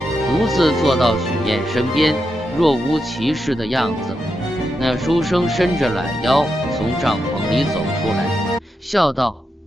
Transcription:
<<
  \new Staff \with { instrumentName = "Violin section" } { \time 6/8 \key bes \major \tempo 4. = 98 bes''8 g''8 bes''8 c'''8 d'''8 c'''8 | a''8 g''8 bes''8 c'''8 g''8 a''8 | bes''2~ bes''8 r8 | \key g \minor a''8 g''8 ees''16 f''16 fis''8 d''8 c''16 ees''16 |
d''8 g''8 f''16 ees''16 g''8 bes''8 bes''8 | g''8 ees''8 c''16 d''16 f''8 d''8 c''16 f''16 | ees''8 g''8 f''16 ees''16 g''8 bes''8 bes''8 | }
  \new Staff \with { instrumentName = "Violin section" } { \time 6/8 \key bes \major << { c''2. | d''4. ees''4. | f''2~ f''8 r8 | \key g \minor a'8 g'8 ees'16 f'16 fis'8 d'8 c'16 ees'16 |
d'8 g'8 f'16 ees'16 g'8 bes'8 bes'8 | g'8 ees'8 c'16 d'16 f'8 d'8 c'16 f'16 | ees'8 g'8 f'16 ees'16 g'8 bes'8 bes'8 | } \\ { g'4. a'4. | bes'4. c''4. | g'2~ g'8 r8 | r2. |
r2. | r2. | r2. | } >> }
  \new Staff \with { instrumentName = "Viola section" } { \time 6/8 \key bes \major <ees' g'>4. <c' f'>4. | <bes f'>4. <a ees'>4. | <bes d'>4. c'8 bes8 d'8 | \key g \minor <bes d'>8 <bes d'>8 <bes d'>8 <c' d'>8 <c' d'>8 <c' d'>8 |
<bes d'>8 <bes d'>8 <bes d'>8 <bes d'>8 <bes d'>8 <bes d'>8 | <bes ees'>8 <bes ees'>8 <bes ees'>8 <bes d'>8 <bes d'>8 <bes d'>8 | <bes ees'>8 <bes ees'>8 <bes ees'>8 <bes ees'>8 <bes ees'>8 <bes ees'>8 | }
  \new Staff \with { instrumentName = "Cello section" } { \clef bass \time 6/8 \key bes \major bes'4. a'4. | g'4. a'4. | bes'2~ bes'16 r8. | \key g \minor a8 g8 ees16 f16 fis8 d8 c16 ees16 |
d8 g8 f16 ees16 g8 bes8 bes8 | g8 ees8 c16 d16 f8 d8 c16 f16 | ees8 g8 f16 ees16 g8 bes8 bes8 | }
  \new Staff \with { instrumentName = "Double bass section" } { \clef bass \time 6/8 \key bes \major c,4. f,4. | g,4. f,4. | bes,,2~ bes,,8 r8 | \key g \minor g,8 g,8 g,8 a,,8 a,,8 a,,8 |
bes,,8 bes,,8 bes,,8 bes,,8 bes,,8 bes,,8 | ees,8 ees,8 ees,8 f,8 f,8 f,8 | g,8 g,8 g,8 g,8 g,8 g,8 | }
>>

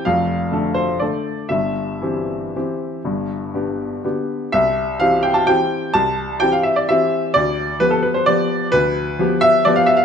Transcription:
<<
  \new Staff \with { instrumentName = "Upright piano" } { \time 3/4 \key c \major \tempo 4 = 126 f''4. c''8 d''4 | e''2.~ | e''2 r4 | e''4 f''8 g''16 a''16 g''4 |
a''4 g''16 f''16 e''16 d''16 e''4 | d''4 b'16 a'16 b'16 c''16 d''4 | b'4. e''8 d''16 f''16 e''16 f''16 | }
  \new Staff \with { instrumentName = "Upright piano" } { \time 3/4 \key c \major <f,, f,>4 <d a a'>4 <d a a'>4 | <g,, g,>4 <e c' g'>4 <e c' g'>4 | <g,, g,>4 <d b g'>4 <d b g'>4 | c,4 <e c' g'>4 <e c' g'>4 |
c,4 <e c' g'>4 <e c' g'>4 | d,4 <f b g'>4 <f b g'>4 | d,4 <f b g'>4 <f b g'>4 | }
>>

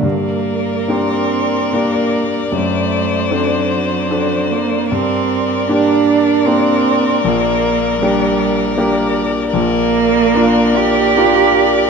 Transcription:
<<
  \new Staff \with { instrumentName = "Violin" } { \time 3/4 \key g \minor \tempo 4 = 77 d''2.~ | d''2. | d''2.~ | d''2. |
\key bes \major d''2. | }
  \new Staff \with { instrumentName = "Violin" } { \time 3/4 \key g \minor bes'2. | c''2. | bes'2.~ | bes'2. |
\key bes \major bes'2. | }
  \new Staff \with { instrumentName = "Grand piano" } { \time 3/4 \key g \minor g,4 <bes d' g'>4 <bes d' g'>4 | fis,4 <c' d' a'>4 <c' d' a'>4 | g,4 <bes d' g'>4 <bes d' g'>4 | bes,,4 <bes d' g'>4 <bes d' g'>4 |
\key bes \major bes,,4 <bes d' f'>4 <bes d' f'>4 | }
  \new Staff \with { instrumentName = "Cello" } { \time 3/4 \key g \minor bes4 c'4 bes4 | a4 fis4. bes8 | c'4 d'4 c'4 | bes4 g4. r8 |
\key bes \major bes4. g'4. | }
>>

